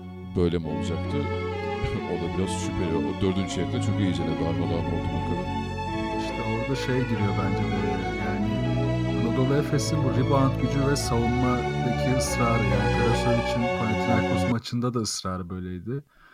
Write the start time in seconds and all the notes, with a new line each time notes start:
Already playing: F#2 F#3 F#4 F#5 A5 C#6
0.64 F#2 A3 C#4 A4 C#5 A5
0.86 C#4 F#4 C#6
1.09 A3 A4 A5
1.32 C#4 F#4 C#6
1.54 A3 G#4 A4 A5
1.76 C#4 F#4 C#6
1.97 F#2 A3 F#4 A4 A5
2.19 C#4 F#4 C#6
2.40 A3 E4 A4 A5
2.63 C#4 F#4 C#6
2.84 A3 D4 A4 A5
3.06 C#4 F#4 C#6
3.28 G#1 B3 C#4 F4 F5 C#6
3.50 C#4 G#4 B5
3.72 B3 F4 F#5 C#6
3.94 C#4 G#4 B5
4.15 B3 F4 G#5 C#6
4.38 C#4 G#4 B5
4.59 F#1 A3 F#4 F#5 A5
4.79 C#4 A4 A5
5.01 A3 F#4 F#5
5.10 D4
5.20 C#4
5.24 B3 C#4 A4 A5
5.37 C#4
5.46 A3 F#4 F#5
5.66 C#4 A4 A5
5.88 A1 A3 E4 C#6
6.11 C#4 A4 A5
6.32 A3 E4 C#5 C#6
6.52 C#4 A4 A5
6.74 A3 E4 B4 C#6
6.95 C#4 A4 A5
7.16 A1 A3 E4 A4 F#5 C#6
7.38 C#4 A4 A5
7.58 A3 E4 G#4 C#6
7.79 C#4 A4 A5
8.00 A3 E4 F#4 C#6
8.21 C#4 A4 A5
8.42 B1 B3 E4 E5 B5
8.64 D4 G#4 G#5
8.85 B3 E4 B5
9.08 D4 G#4 G#5
9.30 B3 E4 B5
9.50 D4 G#4 G#5
9.72 A1 E4 A4 C#5 C#6
9.95 C#4 C#5 A5
10.13 E4 A4 D5 C#6
10.36 C#4 C#5 A5
10.57 E4 A4 E5 C#6
10.78 C#4 C#5 A5
10.98 D2 D4 F#4 F#5
11.02 A5
11.85 D5
12.28 B1 C#5 G#5
12.73 B4
13.16 D5
13.59 F#2 C#4 C#5 F#5
14.47 A4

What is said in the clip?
böyle mi olacaktı? o da biraz şüpheli. O dördüncü çeyrekte çünkü iyicene darmadağın oldu Maccabi. İşte orada şey giriyor bence devreye. Yani Anadolu Efes'in bu rebound gücü ve savunmadaki ısrarı yani Perasovic'in Panathinaikos maçında da ısrarı böyleydi.